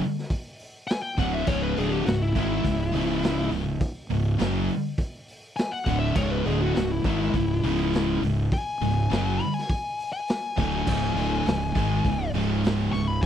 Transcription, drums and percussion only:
0.01 open hi-hat
0.19 snare
0.30 kick, open hi-hat
0.59 open hi-hat
0.88 snare, open hi-hat
1.18 kick, open hi-hat
1.47 kick, crash
1.77 open hi-hat
2.06 snare, open hi-hat
2.35 kick, open hi-hat
2.64 kick, open hi-hat
2.94 open hi-hat
3.22 snare, open hi-hat
3.51 open hi-hat
3.80 kick, open hi-hat
4.10 open hi-hat
4.39 snare, open hi-hat
4.68 open hi-hat
4.98 kick, open hi-hat
5.28 open hi-hat
5.57 snare, open hi-hat
5.86 kick, open hi-hat
6.16 kick, crash
6.46 open hi-hat
6.75 snare, open hi-hat
7.04 kick, open hi-hat
7.22 snare
7.34 kick, open hi-hat
7.63 open hi-hat
7.93 snare, open hi-hat
8.23 open hi-hat
8.52 kick, open hi-hat
8.81 open hi-hat
9.11 snare, open hi-hat
9.41 open hi-hat
9.58 snare
9.69 kick, open hi-hat
9.99 open hi-hat
10.27 snare, open hi-hat
10.58 kick, open hi-hat
10.87 kick, crash
11.16 open hi-hat
11.46 snare, open hi-hat
11.75 kick, open hi-hat
12.05 kick, open hi-hat
12.34 open hi-hat
12.64 snare, open hi-hat
12.94 open hi-hat

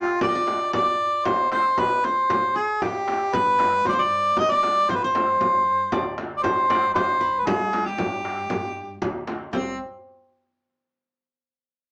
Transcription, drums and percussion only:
0.21 frame drum, darbuka dum
0.47 darbuka tek, frame drum
0.73 frame drum, darbuka dum
1.25 frame drum, darbuka dum
1.52 darbuka tek, frame drum
1.78 darbuka dum, frame drum
2.04 frame drum
2.30 darbuka dum, frame drum
2.82 frame drum, darbuka dum
3.08 darbuka tek, frame drum
3.33 frame drum, darbuka dum
3.59 darbuka tek, frame drum
3.85 darbuka dum, frame drum
4.37 frame drum, darbuka dum
4.63 darbuka tek, frame drum
4.89 darbuka dum, frame drum
5.15 darbuka tek, frame drum
5.41 frame drum, darbuka dum
5.92 frame drum, darbuka dum
6.18 darbuka tek, frame drum
6.44 frame drum, darbuka dum
6.70 darbuka tek, frame drum
6.95 darbuka dum, frame drum
7.47 frame drum, darbuka dum
7.73 darbuka tek, frame drum
7.98 frame drum, darbuka dum
8.25 darbuka tek
8.50 frame drum, darbuka dum
8.76 darbuka ka
9.02 frame drum, darbuka dum
9.27 darbuka tek, frame drum
9.53 darbuka dum, frame drum

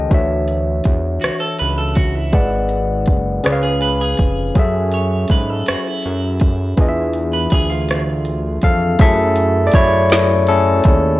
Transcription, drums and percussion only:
0.11 kick, closed hi-hat
0.48 closed hi-hat
0.84 kick, closed hi-hat
1.22 cross-stick, closed hi-hat
1.59 closed hi-hat
1.95 kick, closed hi-hat
2.33 kick, closed hi-hat
2.69 closed hi-hat
3.06 kick, closed hi-hat
3.44 cross-stick, closed hi-hat
3.81 closed hi-hat
4.17 kick, closed hi-hat
4.55 kick, closed hi-hat
4.92 closed hi-hat
5.28 kick, closed hi-hat
5.66 cross-stick, closed hi-hat
6.03 closed hi-hat
6.40 kick, closed hi-hat
6.77 kick, closed hi-hat
7.13 closed hi-hat
7.50 kick, closed hi-hat
7.89 cross-stick, closed hi-hat
8.25 closed hi-hat
8.62 kick, closed hi-hat
8.99 kick, closed hi-hat
9.36 closed hi-hat
9.72 kick, closed hi-hat
10.10 snare, closed hi-hat
10.47 closed hi-hat
10.84 kick, closed hi-hat

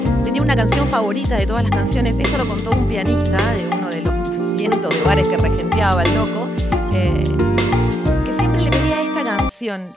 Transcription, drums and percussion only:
0.05 kick, shaker
0.25 shaker
0.59 shaker
0.72 snare, low woodblock, shaker
0.92 shaker
1.24 kick, shaker
1.39 kick, shaker
1.59 shaker
1.72 low woodblock
1.92 shaker
2.06 shaker
2.24 snare, shaker
2.58 shaker
2.72 kick, low woodblock, shaker
2.92 shaker
3.25 shaker
3.39 snare, shaker
3.58 shaker
3.72 low woodblock
3.91 shaker
4.05 kick, shaker
4.25 shaker
4.58 shaker
4.72 low woodblock, shaker
4.91 snare, shaker
5.25 shaker
5.39 kick, shaker
5.58 shaker
5.72 low woodblock
5.92 shaker
6.05 snare, shaker
6.25 shaker
6.58 kick, shaker
6.72 kick, low woodblock, shaker
6.92 shaker
7.05 kick
7.25 shaker
7.39 shaker
7.58 snare, shaker
7.72 low woodblock
7.92 shaker
8.05 kick, shaker
8.25 shaker
8.39 low woodblock
8.59 shaker
8.72 snare, shaker
8.92 shaker
9.25 shaker
9.39 kick, low woodblock, shaker

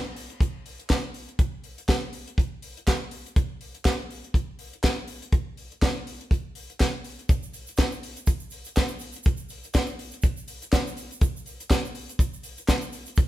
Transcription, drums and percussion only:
0.16 open hi-hat
0.30 closed hi-hat
0.41 kick, closed hi-hat
0.66 open hi-hat
0.80 closed hi-hat
0.89 kick, snare, clap, closed hi-hat
1.14 open hi-hat
1.29 closed hi-hat
1.39 kick, closed hi-hat
1.64 open hi-hat
1.78 closed hi-hat
1.88 kick, snare, clap, closed hi-hat
2.13 open hi-hat
2.28 closed hi-hat
2.38 kick, closed hi-hat
2.62 open hi-hat
2.77 closed hi-hat
2.87 kick, snare, clap, closed hi-hat
3.11 open hi-hat
3.26 closed hi-hat
3.36 kick, closed hi-hat
3.61 open hi-hat
3.75 closed hi-hat
3.85 kick, snare, clap, closed hi-hat
4.10 open hi-hat
4.24 closed hi-hat
4.34 kick, closed hi-hat
4.59 open hi-hat
4.73 closed hi-hat
4.83 kick, snare, clap, closed hi-hat
5.08 open hi-hat
5.22 closed hi-hat
5.32 kick, closed hi-hat
5.57 open hi-hat
5.72 closed hi-hat
5.82 kick, snare, clap, closed hi-hat
6.07 open hi-hat
6.21 closed hi-hat
6.31 kick, closed hi-hat
6.55 open hi-hat
6.70 closed hi-hat
6.79 kick, snare, clap, closed hi-hat
7.04 open hi-hat
7.19 closed hi-hat
7.29 kick, closed hi-hat, shaker
7.43 shaker
7.53 open hi-hat, shaker
7.67 closed hi-hat, shaker
7.77 kick, snare, clap, closed hi-hat, shaker
7.92 shaker
8.03 open hi-hat
8.17 closed hi-hat, shaker
8.26 kick, closed hi-hat, shaker
8.40 shaker
8.50 open hi-hat, shaker
8.65 closed hi-hat, shaker
8.76 kick, snare, clap, closed hi-hat, shaker
8.88 shaker
8.99 open hi-hat, shaker
9.12 closed hi-hat, shaker
9.23 kick, closed hi-hat, shaker
9.37 shaker
9.49 open hi-hat, shaker
9.63 closed hi-hat, shaker
9.74 kick, snare, clap, closed hi-hat, shaker
9.87 shaker
9.99 open hi-hat
10.11 closed hi-hat, shaker
10.22 kick, closed hi-hat, shaker
10.37 shaker
10.48 open hi-hat, shaker
10.62 closed hi-hat, shaker
10.72 kick, snare, clap, closed hi-hat, shaker
10.87 shaker
10.97 open hi-hat, shaker
11.11 closed hi-hat, shaker
11.21 kick, closed hi-hat, shaker
11.36 shaker
11.46 open hi-hat, shaker
11.60 closed hi-hat, shaker
11.70 kick, snare, clap, closed hi-hat, shaker
11.85 shaker
11.95 open hi-hat
12.09 closed hi-hat, shaker
12.19 kick, closed hi-hat, shaker
12.33 shaker
12.43 open hi-hat, shaker
12.58 closed hi-hat, shaker
12.67 kick, snare, clap, closed hi-hat, shaker
12.82 shaker
12.92 open hi-hat, shaker
13.06 closed hi-hat, shaker
13.16 kick, closed hi-hat, shaker

